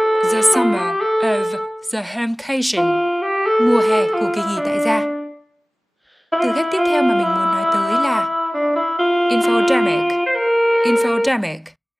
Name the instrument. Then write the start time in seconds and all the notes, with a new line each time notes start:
alto saxophone
Already playing: A4
0.54 F4
0.77 G4
1.01 A4
2.77 F4
3.22 G4
3.46 A4
4.14 F4
4.36 E4
4.57 D4
6.32 E4
6.40 F4
6.46 E4
6.78 F4
7.23 E4
8.54 D4
8.76 E4
8.99 F4
9.43 F4
10.26 C5
10.35 A#4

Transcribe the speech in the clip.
The Summer of the Homecation, mùa hè của kỳ nghỉ tại gia. Từ ghép tiếp theo mà mình muốn nói tới là infodemic. Infodemic.